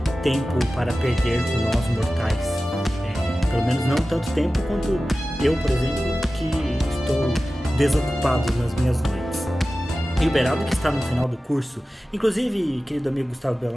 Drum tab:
HH |xxxxxxxx|xxxxxxxx|xxxxxxxx|xxxxxxxx|
CP |--x---x-|--x---x-|--x---x-|--x---x-|
SD |--o---o-|--o---o-|--o-o-o-|--o---o-|
FT |---o---o|---o----|---o---o|---o---o|
BD |o-o-o-o-|o-o-o-o-|o-o-o-o-|o-o-o-o-|

HH |xxxxxxxx|
CP |--x---x-|
SD |--o-o-o-|
FT |---o----|
BD |o-o-o-o-|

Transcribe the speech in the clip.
tempo para perder com nós mortais. É, pelo menos não tanto tempo quanto eu, por exemplo, que estou desocupado nas minhas noites. E o Beraldo, que está no final do curso, inclusive, querido amigo Gustavo